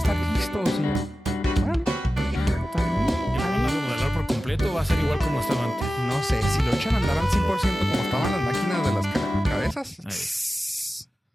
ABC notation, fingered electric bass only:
X:1
M:4/4
L:1/16
Q:"Swing 16ths" 1/4=99
K:Em
V:1 name="Fingered electric bass" clef=bass
E,,2 z8 G,, z2 B,,, ^C,, D,, | E,,, z2 G,,, z B,,, z B,,, z2 G,,,2 z G,,, z F,,, | E,,,2 z8 G,,, z2 B,,, E,,, F,,, | E,, z2 G,, z B,, z B,, z2 G,,2 z G,, z D,, |]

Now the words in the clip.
estar listos. Y yo, órale. Está bien. ¿Y lo A van a remodelar por completo o va a ser igual como estaba antes? No sé, si lo echan a andar al 100% como estaban las máquinas de las ca- cabezas, Ahí.